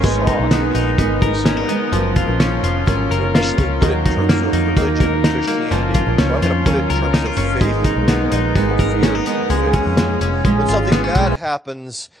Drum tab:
HH |xxxxxxxx|xxxxxxxx|xxxxxxxx|xxxxxxxx|
SD |--o---o-|--o---o-|--o---o-|--o---o-|
BD |oo--oo--|-o--o--o|oo--oo--|-o--o---|

HH |xxxxxxxx|xxxxxxxx|
SD |--o---o-|--o---o-|
BD |oo--oo--|-o--o--o|